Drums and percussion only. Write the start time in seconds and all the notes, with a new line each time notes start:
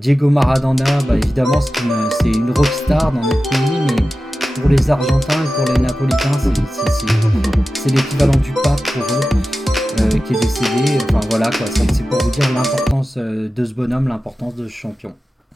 0.42 kick
0.56 closed hi-hat
0.78 closed hi-hat
0.87 clap
1.00 closed hi-hat
1.22 kick, closed hi-hat
1.53 kick, cross-stick
1.67 closed hi-hat
1.76 clap
2.11 cross-stick, closed hi-hat
2.20 kick
2.34 closed hi-hat
2.56 kick, closed hi-hat
2.64 clap
2.78 closed hi-hat
3.00 closed hi-hat
3.31 kick, cross-stick
3.44 closed hi-hat
3.53 clap
3.67 closed hi-hat
3.89 cross-stick, closed hi-hat
3.98 kick
4.11 closed hi-hat
4.33 closed hi-hat
4.42 clap
4.55 closed hi-hat
4.78 kick, closed hi-hat
5.09 kick, cross-stick
5.22 closed hi-hat
5.31 clap
5.67 cross-stick, closed hi-hat
5.75 kick
5.89 closed hi-hat
6.11 kick, closed hi-hat
6.20 clap
6.33 closed hi-hat
6.55 closed hi-hat
6.86 kick, cross-stick
7.00 closed hi-hat
7.09 clap
7.22 closed hi-hat
7.44 cross-stick, closed hi-hat
7.53 kick
7.66 closed hi-hat
7.75 open hi-hat
7.89 closed hi-hat
7.98 clap
8.11 closed hi-hat
8.20 open hi-hat
8.33 kick, closed hi-hat
8.64 kick, cross-stick, open hi-hat
8.78 closed hi-hat
8.86 clap
9.09 open hi-hat
9.22 cross-stick, closed hi-hat
9.31 kick
9.44 closed hi-hat
9.53 open hi-hat
9.67 kick, closed hi-hat
9.76 clap
9.89 closed hi-hat
9.98 open hi-hat
10.11 closed hi-hat
10.42 kick, cross-stick, open hi-hat
10.56 open hi-hat
10.64 clap
10.78 closed hi-hat
10.87 open hi-hat
11.00 cross-stick, closed hi-hat
11.09 kick
11.22 closed hi-hat
11.31 open hi-hat
11.44 closed hi-hat
11.53 clap
11.67 closed hi-hat
11.75 open hi-hat
11.89 kick, closed hi-hat
12.20 kick, cross-stick, open hi-hat
12.33 closed hi-hat
12.42 clap
12.64 open hi-hat
12.78 cross-stick, closed hi-hat
12.87 kick